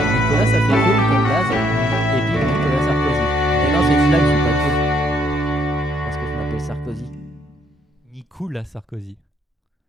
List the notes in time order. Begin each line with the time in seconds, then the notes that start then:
Already playing: A1 A2 D4 F#4 B4 B5
0.33 D4 F#4
0.70 A1 A2 C#4 E4 G4 A4 A5
0.98 G4 G5
1.09 C#4 G4
1.25 F#4 F#5
1.50 A1 A2 C#4 E4 G4 E5
1.91 C#4 G4
2.34 D2 D3 D4 F#4 D5
2.42 A3
2.49 D4
2.55 F#4
2.63 D5